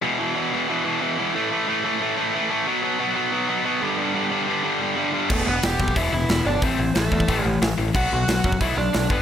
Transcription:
0.02 E2 B2 E3
0.19 E2 B2 E3
0.35 E2 B2 E3
0.52 E2 B2 E3
0.68 E2 B2 E3
0.85 E2 B2 E3
1.02 E2 B2 E3
1.18 E2 B2 E3
1.34 A2 E3 A3
1.51 A2 E3 A3
1.68 A2 E3 A3
1.84 A2 E3 A3
2.01 A2 E3 A3
2.17 A2 E3 A3
2.33 A2 E3 A3
2.50 A2 E3 A3
2.66 B2 F#3 B3
2.82 B2 F#3 B3
2.99 B2 F#3 B3
3.15 B2 F#3 B3
3.31 B2 F#3 B3
3.48 B2 F#3 B3
3.64 B2 F#3 B3
3.81 G2 D3 G3
3.98 G2 D3 G3
4.14 G2 D3 G3
4.30 G2 D3 G3
4.47 G2 D3 G3
4.63 G2 D3 G3
4.81 G2 D3 G3
4.96 G2 D3 G3
5.12 G2 D3 G3
5.30 E1 E2 B2 E3 A3 A4, kick, crash
5.46 E1 E2 B2 B3 B4
5.63 E1 E2 B2 G4 G5, snare, open hi-hat
5.80 B1 E2 B2, kick
5.88 kick
5.96 E1 E2 B2 E3 E4 E5, kick, open hi-hat
6.13 E1 E2 B2 E4 E5
6.29 E1 E2 B2, snare, open hi-hat
6.46 G1 E2 B2 D4 D5
6.62 A1 A2 E3 A3 C4 C5, kick, open hi-hat
6.79 A1 A2 E3
6.95 A1 A2 E3 A3 A4, snare, open hi-hat
7.12 E2 A2 E3, kick
7.20 kick
7.28 A1 A2 E3 A3, kick, open hi-hat
7.43 A1 A2 E3 G4
7.62 A1 A2 E3, snare, open hi-hat
7.78 A1 A2 E3
7.95 B1 B2 F#3 B3 F#4 F#5, kick, crash
8.12 B1 B2 F#3
8.28 B1 B2 F#3, snare, open hi-hat
8.44 F#2 B2 F#3, kick
8.52 kick
8.61 B1 B2 F#3 B3 E4 E5, kick, open hi-hat
8.77 B1 B2 F#3 D4 D5
8.93 B1 B2 F#3, snare, open hi-hat
9.10 G1 G2 D3 G3 B3 B4, kick

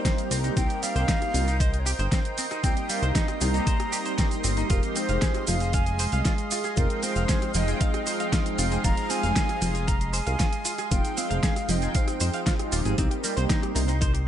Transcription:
Already playing: G3 A#3 C4 D#4 G4 A#4 C5 D#5 G5 C6
0.05 C4, kick, snare, closed hi-hat, shaker
0.18 closed hi-hat, shaker
0.31 C2 C4, open hi-hat, shaker
0.44 D#4, closed hi-hat, shaker
0.56 C2 G3 A#3 C4 D#4 G5, kick, closed hi-hat, shaker
0.70 closed hi-hat, shaker
0.83 G3 F5, open hi-hat, shaker
0.96 C2 C5, closed hi-hat, shaker
1.08 D#4, kick, snare, closed hi-hat, shaker
1.22 cross-stick, closed hi-hat, shaker
1.34 C2 C3 G3 A#3 C4 D#4 F4, open hi-hat, shaker
1.48 D#4, closed hi-hat, shaker
1.60 C5 D#5, kick, closed hi-hat, shaker
1.74 closed hi-hat, shaker
1.79 C#5
1.86 G4 C5, open hi-hat, shaker
1.99 G1 C5, closed hi-hat, shaker
2.12 C4, kick, snare, closed hi-hat, shaker
2.25 closed hi-hat, shaker
2.38 C4, open hi-hat, shaker
2.51 D#4, cross-stick, closed hi-hat, shaker
2.63 C2 G3 A#3 C4 D#4 G4 G5, kick, closed hi-hat, shaker
2.77 closed hi-hat, shaker
2.89 G3 F5, open hi-hat, shaker
3.02 C2 C5, closed hi-hat, shaker
3.15 D#4 D#5, kick, snare, closed hi-hat, shaker
3.28 cross-stick, closed hi-hat, shaker
3.40 C2 C3 G3 A#3 C4 D#4 G4 A#5, open hi-hat, shaker
3.54 D#4, closed hi-hat, shaker
3.67 C5, kick, closed hi-hat, shaker
3.80 cross-stick, closed hi-hat, shaker
3.92 G4, open hi-hat, shaker
4.05 C5, closed hi-hat, shaker
4.18 C4, kick, snare, closed hi-hat, shaker
4.31 closed hi-hat, shaker
4.44 G1 C4, open hi-hat, shaker
4.57 D#4, closed hi-hat, shaker
4.69 F1 F3 G#3 C4 D#4 F4 G4 A#4 F5, kick, closed hi-hat, shaker
4.83 closed hi-hat, shaker
4.96 C4 C5, open hi-hat, shaker
5.09 F1 F5, closed hi-hat, shaker
5.22 G#4, kick, snare, closed hi-hat, shaker
5.23 shaker
5.34 cross-stick, closed hi-hat, shaker
5.47 F1 F3 G#3 C4 D#4 F4 F5, open hi-hat, shaker
5.49 shaker
5.60 G#4, closed hi-hat, shaker
5.62 shaker
5.73 F5 G#5, kick, closed hi-hat, shaker
5.86 closed hi-hat, shaker
5.99 C5, open hi-hat, shaker
6.12 C2 F5, closed hi-hat, shaker
6.25 F4, kick, snare, closed hi-hat, shaker
6.38 closed hi-hat, shaker
6.51 F4, open hi-hat, shaker
6.64 G#4, cross-stick, closed hi-hat, shaker
6.76 F1 F3 G#3 C4 D#4 F4 A#4 G5, kick, closed hi-hat, shaker
6.90 closed hi-hat, shaker
7.03 C4 C5, open hi-hat, shaker
7.16 F1 F5, closed hi-hat, shaker
7.29 G#4, kick, snare, closed hi-hat, shaker
7.42 cross-stick, closed hi-hat, shaker
7.54 F1 F3 G#3 C4 D#4 D#5 G5, open hi-hat, shaker
7.68 G#4, closed hi-hat, shaker
7.74 F5
7.81 D#5 F5, kick, closed hi-hat, shaker
7.94 cross-stick, closed hi-hat, shaker
8.06 C5, open hi-hat, shaker
8.20 F5, closed hi-hat, shaker
8.33 F4, kick, snare, closed hi-hat, shaker
8.46 closed hi-hat, shaker
8.59 F1 F4, open hi-hat, shaker
8.72 G#4, closed hi-hat, shaker
8.83 F1 F3 G#3 C4 D#4 F4 F5 A#5, kick, closed hi-hat, shaker
8.97 closed hi-hat, shaker
9.10 C4 G#5, open hi-hat, shaker
9.23 F1 F5, closed hi-hat, shaker
9.36 G#4, kick, snare, closed hi-hat, shaker
9.49 cross-stick, closed hi-hat, shaker
9.62 F1 F3 G#3 C4 D#4 F4, open hi-hat, shaker
9.75 G#4, closed hi-hat, shaker
9.87 F5 A#5, kick, closed hi-hat, shaker
10.01 closed hi-hat, shaker
10.13 C5 G#5, open hi-hat, shaker
10.26 C2 F5, closed hi-hat, shaker
10.39 F4, kick, snare, closed hi-hat, shaker
10.53 closed hi-hat, shaker
10.65 F4, open hi-hat, shaker
10.78 G#4, cross-stick, closed hi-hat, shaker
10.86 G#5
10.90 F1 F3 G#3 C4 D#4 F4 G5, kick, closed hi-hat, shaker
11.05 closed hi-hat, shaker
11.17 C4 F5, open hi-hat, shaker
11.30 F1 F5, closed hi-hat, shaker
11.43 G#4, kick, snare, closed hi-hat, shaker
11.56 cross-stick, closed hi-hat, shaker
11.68 F1 F3 G#3 C4 D#4 D#5 G5, open hi-hat, shaker
11.82 G#4, closed hi-hat, shaker
11.95 C5 F5, kick, closed hi-hat, shaker
12.08 cross-stick, closed hi-hat, shaker
12.20 F2 C5, open hi-hat, shaker
12.34 F5, closed hi-hat, shaker
12.46 F4, kick, snare, closed hi-hat, shaker
12.59 F3 G#3 C4 D#4 G4, cross-stick, closed hi-hat, shaker
12.72 D#1 F4, open hi-hat, shaker
12.85 G#1 G#4, closed hi-hat, shaker
12.97 C2 G3 A#3 C4 D#4 G4 A#4 D#5 G5 C6, kick, closed hi-hat, shaker
13.11 G4, closed hi-hat, shaker
13.24 G3 A#4, open hi-hat, shaker
13.37 C2 C5, closed hi-hat, shaker
13.49 D#4, kick, snare, closed hi-hat, shaker
13.62 G4, cross-stick, closed hi-hat, shaker
13.75 C2 C3 G3 A#3 C4 D#4 F4 A#4, open hi-hat, shaker
13.88 D#4 C5, closed hi-hat, shaker
14.01 D#4 C5, kick, closed hi-hat, shaker
14.14 G4, closed hi-hat, shaker

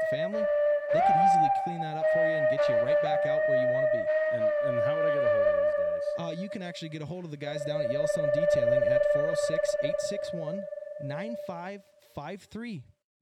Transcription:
Already playing: D#5
0.32 D5
0.89 G5
2.01 D#5
2.57 D5
2.87 D5
3.06 G5
3.15 D5
3.26 D#5
4.07 D#5
4.39 D#5
4.52 D5
7.42 D5

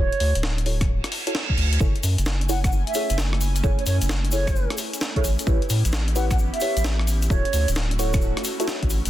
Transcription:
Already playing: D1 E4 F#4 A4 C#5
0.12 closed hi-hat
0.20 D2, open hi-hat
0.35 D1, closed hi-hat
0.43 snare
0.58 closed hi-hat
0.66 E4 F#4 A4 C#5, open hi-hat
0.81 kick, cross-stick, closed hi-hat
0.89 reverse cymbal
1.04 cross-stick, closed hi-hat
1.12 open hi-hat
1.27 E4 F#4 A4 C#5, closed hi-hat
1.35 snare
1.50 kick
1.57 D2, open hi-hat
1.73 closed hi-hat
1.80 F#1 A3 C#4 E4 G#4 A4 C#5 G#5, kick, shaker
1.96 closed hi-hat
2.03 F#2, open hi-hat, shaker
2.18 F#1, closed hi-hat, shaker
2.26 snare, shaker
2.41 closed hi-hat
2.49 E4 G#4 A4 C#5 F#5, open hi-hat, shaker
2.64 F#5, kick, cross-stick, closed hi-hat, shaker
2.72 shaker
2.87 E5, closed hi-hat
2.94 E4 G#4 A4 C#5, open hi-hat, shaker
3.10 F#1, closed hi-hat, shaker
3.18 snare, shaker
3.33 cross-stick
3.41 open hi-hat, shaker
3.56 closed hi-hat, shaker
3.64 F#1 E4 G#4 A4 C#5, kick, shaker
3.79 C#5, closed hi-hat
3.86 F#2 C#5, open hi-hat, shaker
4.01 F#1, closed hi-hat, shaker
4.09 snare, shaker
4.25 closed hi-hat
4.32 E4 G#4 A4 C#5, open hi-hat, shaker
4.47 kick, cross-stick, closed hi-hat, shaker
4.56 shaker
4.70 cross-stick, closed hi-hat
4.78 open hi-hat, shaker
4.93 closed hi-hat, shaker
5.01 snare, shaker
5.16 E4 G#4 A4 C#5, kick, closed hi-hat
5.24 A1, open hi-hat, shaker
5.39 closed hi-hat, shaker
5.47 A1 B3 C#4 E4 G4 B4 C#5, kick, shaker
5.62 closed hi-hat
5.70 A2, open hi-hat, shaker
5.85 A1, closed hi-hat, shaker
5.93 snare
6.08 closed hi-hat
6.16 E4 G4 B4 C#5 F#5, open hi-hat, shaker
6.31 F#5, kick, cross-stick, closed hi-hat, shaker
6.39 shaker
6.54 E5, closed hi-hat
6.60 E4 G4 B4 C#5, open hi-hat, shaker
6.77 A1, closed hi-hat, shaker
6.84 snare, shaker
6.99 cross-stick
7.07 open hi-hat, shaker
7.22 closed hi-hat, shaker
7.30 D1 A3 E4 F#4 A4 C#5, kick, shaker
7.45 closed hi-hat
7.53 D2, open hi-hat, shaker
7.68 D1, closed hi-hat, shaker
7.75 snare, shaker
7.91 closed hi-hat
7.99 E4 F#4 A4 C#5, open hi-hat, shaker
8.13 kick, cross-stick, closed hi-hat, shaker
8.22 shaker
8.37 cross-stick, closed hi-hat
8.44 open hi-hat, shaker
8.60 E4 F#4 A4 C#5, closed hi-hat, shaker
8.68 snare, shaker
8.83 A1, kick, closed hi-hat
8.90 open hi-hat, shaker
9.05 D1, closed hi-hat, shaker

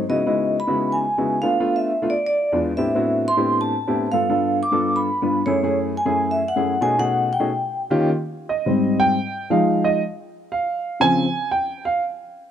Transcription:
0.09 C#3 G#3 B3 D#4 E4 F#4 D#5
0.26 C#3 G#3 B3 D#4 E4 F#4
0.60 B5
0.67 C#3 G#3 B3 D#4 E4 F#4
0.92 G#5
1.18 C#3 G#3 B3 D#4 E4 F#4
1.42 A3 B3 D4 F4 F5
1.60 A3 B3 D4 F4
1.76 E5
2.02 A3 B3 D4 F4
2.10 D5
2.27 D5
2.52 E2 G#3 B3 D4 F4
2.77 A2 B3 C4 D4 E4 G4 E5
2.95 A2 B3 C4 D4 E4 F#4
3.28 C6
3.37 A2 B3 C4 D4 E4 G4
3.61 A5
3.87 A2 B3 C4 D4 E4 G4
4.12 G2 B3 D4 F4 A4 F5
4.29 G2 B3 D4 F4 A4
4.63 D6
4.72 G2 B3 D4 F4 A4
4.96 B5
5.22 G2 B3 D4 F4 B4
5.46 F#2 A3 C#4 E4 G#4 C#5
5.63 F#2 A3 C#4 E4 G#4
5.97 G#5
6.05 F#2 A3 C#4 E4 G#4
6.31 E5
6.48 F#5
6.56 F#2 A3 C#4 E4 G#4
6.81 B2 A3 C#4 D#4 F#4 G#4 G#5
6.98 B2 A3 C#4 D#4 F#4 G#4 F#5
7.33 G5
7.39 B2 A3 C#4 D#4 F#4 G#4
7.90 D#3 A#3 C#4 F4 G4
8.49 D#5
8.66 G#2 G3 C4
9.00 G5
9.50 F3 G#3 D#4 F5
9.84 D#5
10.52 F5
11.00 C#3 F3 C4 G#5
11.51 G5
11.85 F5

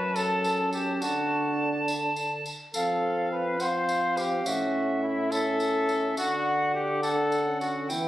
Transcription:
Already playing: F#2 C#4 B4 A5
0.15 C#4 A4 A5, tambourine
0.44 tambourine
0.73 G4, tambourine
1.01 D3 D4 F#4 A5, tambourine
1.88 tambourine
2.16 tambourine
2.46 tambourine
2.74 F3 C4 A4 F5, tambourine
3.32 B4
3.60 C4 C5 F#5, tambourine
3.64 F5
3.89 tambourine
4.17 G4, tambourine
4.45 A2 C#4 F#4 E5, tambourine
5.03 E4
5.32 C#4 A4 E5, tambourine
5.60 tambourine
5.89 tambourine
6.17 D3 D4 F#4 F#5, tambourine
6.74 G4
7.02 D4 A4 F#5 G5, tambourine
7.32 tambourine
7.46 C#4
7.61 F#4, tambourine
7.89 E3 B3 E4 G5, tambourine

